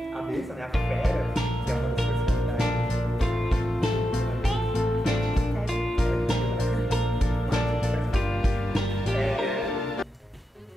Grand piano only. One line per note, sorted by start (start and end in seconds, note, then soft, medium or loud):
0.73 1.63 A#2 medium
0.73 0.98 A#3 medium
0.73 0.98 D4 medium
0.73 0.99 F4 medium
0.73 0.99 A4 medium
1.04 1.29 A#3 medium
1.04 1.29 D4 medium
1.04 1.29 F4 medium
1.04 1.30 A4 medium
1.34 1.59 A#3 medium
1.34 1.60 D4 medium
1.34 1.60 F4 soft
1.34 1.60 A4 medium
1.66 1.91 A#3 medium
1.66 1.91 D4 medium
1.66 1.91 F4 medium
1.66 1.91 A#4 medium
1.96 2.21 A#3 medium
1.96 2.22 D4 medium
1.96 2.22 F4 medium
1.96 2.22 A#4 medium
2.27 2.52 A#3 medium
2.27 2.52 D4 medium
2.27 2.53 F4 medium
2.27 2.53 C5 medium
2.58 2.83 A#3 medium
2.58 2.83 D4 medium
2.58 2.84 F4 medium
2.58 2.84 A4 medium
2.89 3.14 A#3 medium
2.89 3.14 D4 medium
2.89 3.14 F4 medium
2.89 3.15 A4 medium
3.20 4.09 A2 medium
3.20 3.45 A3 medium
3.20 3.45 C4 medium
3.20 3.45 F4 medium
3.20 3.46 A4 medium
3.51 3.75 A3 medium
3.51 3.76 C4 medium
3.51 3.76 F4 medium
3.51 3.76 A4 medium
3.82 4.06 A3 medium
3.82 4.07 C4 medium
3.82 4.07 F4 medium
3.82 4.07 A4 medium
4.12 4.37 A3 medium
4.12 4.37 C4 medium
4.12 4.38 F4 medium
4.12 4.38 C5 medium
4.43 4.68 A3 medium
4.43 4.68 C4 medium
4.43 4.69 F4 medium
4.43 4.69 A4 medium
4.74 4.99 A3 medium
4.74 4.99 C4 medium
4.74 4.99 F4 medium
4.74 5.00 A4 medium
5.04 5.29 A3 medium
5.04 5.30 C4 medium
5.04 5.30 F4 medium
5.04 5.30 A4 medium
5.35 6.25 A#2 medium
5.35 5.85 A#3 medium
5.35 5.85 D4 medium
5.35 5.86 F4 medium
5.35 5.86 A4 medium
5.97 6.22 A#3 medium
5.97 6.22 D4 medium
5.97 6.22 F4 medium
5.97 6.23 A#4 loud
6.28 6.53 A#3 medium
6.28 6.53 D4 medium
6.28 6.53 F4 medium
6.28 6.54 C5 medium
6.58 6.83 A#3 medium
6.58 6.84 D4 medium
6.58 6.84 F4 medium
6.58 6.84 C5 medium
6.89 7.14 A#3 medium
6.89 7.14 D4 medium
6.89 7.15 F4 medium
6.89 7.15 A4 medium
7.20 7.45 A#3 medium
7.20 7.45 D4 medium
7.20 7.46 F4 medium
7.20 7.46 A4 medium
7.51 7.76 A#3 medium
7.51 7.76 D4 medium
7.51 7.76 F4 medium
7.51 7.77 A4 loud
7.82 8.07 A#3 medium
7.82 8.07 D4 medium
7.82 8.07 F4 medium
7.82 8.07 A4 medium
8.13 9.02 G2 medium
8.13 8.37 A#3 medium
8.13 8.38 D4 medium
8.13 8.38 F4 medium
8.13 8.38 G4 loud
8.43 8.68 A#3 medium
8.43 8.68 D4 medium
8.43 8.69 F4 medium
8.43 8.69 G4 loud
8.74 8.99 A#3 medium
8.74 8.99 D4 medium
8.74 9.00 F4 medium
8.74 9.00 G4 medium
9.05 9.30 A#3 medium
9.05 9.30 D4 medium
9.05 9.30 F4 medium
9.05 9.31 G4 medium
9.36 9.60 A#3 medium
9.36 9.61 D4 medium
9.36 9.61 F4 medium
9.36 9.61 G4 medium
9.67 9.91 A#3 medium
9.67 9.92 D4 medium
9.67 9.92 F4 medium
9.67 9.92 A4 medium
9.97 10.03 A#3 medium
9.97 10.03 D4 medium
9.97 10.03 F4 medium
9.97 10.03 G4 loud